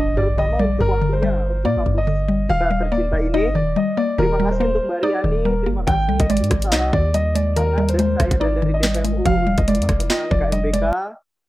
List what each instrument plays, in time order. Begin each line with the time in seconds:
Already playing: 808-style bass G1, synth pluck G2 D3 G3 D4, grand piano D#5, impact
0.17 synth pluck G2, grand piano D5
0.28 808-style bass A#1
0.38 synth pluck D3, grand piano D#5
0.59 synth pluck G3, grand piano D5
0.81 808-style bass G1, synth pluck G2, grand piano A#4
1.02 synth pluck D3
1.13 grand piano C5
1.22 synth pluck G3, grand piano C5
1.65 808-style bass A#2, synth pluck A#3, grand piano D5
1.76 808-style bass G1
1.86 808-style bass G1, synth pluck G2
1.98 grand piano D#5
2.07 synth pluck D3
2.28 synth pluck G3
2.49 808-style bass D#1, synth pluck D#3, grand piano F5
2.71 synth pluck G3
2.82 grand piano D#5
2.92 808-style bass D1, synth pluck A#3, grand piano D5
3.03 808-style bass D#1
3.13 808-style bass D#1
3.34 synth pluck D#4, grand piano D#5
3.45 808-style bass G1
3.55 synth pluck D#3, grand piano D5
3.61 808-style bass D#1
3.76 synth pluck G3, grand piano D#5
3.97 synth pluck A#3, grand piano D5
4.18 808-style bass D#1, synth pluck D#3, grand piano A#4
4.40 synth pluck G3
4.51 grand piano C5
4.60 synth pluck A#3, grand piano C5
5.03 synth pluck D#4, grand piano D5
5.24 808-style bass D#1, synth pluck D#3
5.45 synth pluck G3, grand piano A#4
5.66 808-style bass G1, synth pluck A#3
5.78 808-style bass D#1
5.87 808-style bass G#1, synth pluck D#3, grand piano G5, kick, closed hi-hat
6.09 808-style bass C2, synth pluck G3
6.20 808-style bass G#1, grand piano D#5, kick, closed hi-hat
6.29 synth pluck G#3, grand piano D5, closed hi-hat
6.37 closed hi-hat
6.41 808-style bass G#2, closed hi-hat
6.51 808-style bass G#1, kick, cross-stick, closed hi-hat
6.62 closed hi-hat
6.72 808-style bass C2, synth pluck D#4, grand piano D#5, snare, clap
6.93 808-style bass D#2, synth pluck D#3, grand piano D5, kick
7.14 synth pluck G3, grand piano D#5, closed hi-hat
7.35 synth pluck G#3, grand piano D5, closed hi-hat
7.56 synth pluck D#3, grand piano A#4, closed hi-hat
7.78 synth pluck G3
7.89 grand piano C5, closed hi-hat
7.99 synth pluck G#3, grand piano C5, closed hi-hat
8.20 808-style bass G#1, kick, cross-stick, closed hi-hat
8.31 808-style bass G#1, kick, closed hi-hat
8.40 synth pluck D#4, grand piano D5
8.62 synth pluck D#3
8.74 grand piano D#5
8.83 synth pluck G3, snare, clap, closed hi-hat
8.94 closed hi-hat
9.04 synth pluck G#3, closed hi-hat
9.26 808-style bass F1, synth pluck F3, grand piano F5, kick, closed hi-hat
9.47 808-style bass D#1, synth pluck G3
9.58 808-style bass F1, grand piano D#5, kick, closed hi-hat
9.68 synth pluck G#3, grand piano D5, closed hi-hat
9.75 closed hi-hat
9.79 808-style bass F2, closed hi-hat
9.89 808-style bass F1, kick, cross-stick, closed hi-hat
10.00 closed hi-hat
10.10 synth pluck F4, grand piano D#5, snare, clap
10.31 808-style bass F1, synth pluck F3, grand piano D5, kick
10.52 synth pluck G3, grand piano D#5, closed hi-hat
10.73 synth pluck G#3, grand piano D5, closed hi-hat
10.85 808-style bass G#1